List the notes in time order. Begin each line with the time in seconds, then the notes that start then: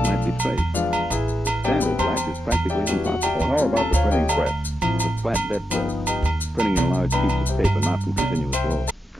Already playing: B1 A4 D5 F5 A5
0.03 F3 A3 D4, low agogo, maracas
0.22 maracas
0.39 low agogo, maracas
0.58 E2, low agogo, maracas
0.74 F3 G#3 D4 F4 B4 D5 F5, maracas
0.93 low agogo, maracas
1.10 A1 E4 G#4 B4 E5, low agogo, maracas
1.28 maracas
1.46 low agogo, maracas
1.64 G3 B3 C4 D4 G4 D5 E5 G5, low agogo, maracas
1.81 B4 E5 G5 B5, maracas
1.99 E2 C5 G5 A5 C6, low agogo, maracas
2.17 low agogo, maracas
2.35 maracas
2.51 E2, low agogo, maracas
2.69 G4 D5 E5 G5, maracas
2.87 G3 D4 E4 F#4 G4 B4 E5, low agogo, maracas
3.04 F#4 F#5, maracas
3.22 G4 D5 E5 G5, low agogo, maracas
3.40 D#2, low agogo, maracas
3.58 G3 C4 C#4 F4, maracas
3.76 A4 A5, low agogo, maracas
3.92 D2 F4 C5 C#5 F5, low agogo, maracas
4.11 G4 C#5 D#5 G5, maracas
4.29 A4 D5 F5 A5, low agogo, maracas
4.46 low agogo, maracas
4.65 maracas
4.82 A1 F3 C4 E4, low agogo, maracas
5.00 low agogo, maracas
5.17 maracas
5.34 G1, low agogo, maracas
5.53 maracas
5.70 F3 B3 D#4 B4 F5 G5 B5, low agogo, maracas
5.89 maracas
6.07 G4 B4 D#5 G5, low agogo, maracas
6.22 D#2, low agogo, maracas
6.41 maracas
6.58 low agogo, maracas
6.76 C2, low timbale, low agogo, maracas
6.94 maracas
7.11 E3 B3 D4 B4 E5 G5 B5, low agogo, maracas
7.29 low agogo, maracas
7.46 G4 C5 E5 G5, maracas
7.64 G2, low agogo, maracas
7.82 low agogo, maracas
8.01 maracas
8.17 C2, low timbale, low agogo, maracas
8.35 maracas
8.53 C5 E5 G5 C6, low agogo, maracas
8.70 maracas
8.88 A4 A5, maracas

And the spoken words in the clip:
might be traced. But standard black is practically impossible. Well, how about the printing press? It was a flat bed press, printing in large sheets of paper, not from continuous rolls.